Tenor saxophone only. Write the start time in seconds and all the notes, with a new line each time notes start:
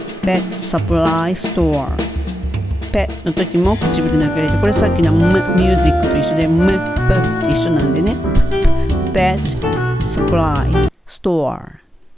3.83 B3
4.22 D4
4.65 C4
5.21 D4
5.61 F4
6.03 D#4
6.59 D4
6.98 F#4
7.42 E4
8.51 G4
8.64 E4
9.63 A4
9.76 F#4
10.74 G4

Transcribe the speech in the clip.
pet supply store。ペの時も唇流れて、これさっきのム、ミュージックと一緒で、ム、プって一緒なんでね。pet, supply, store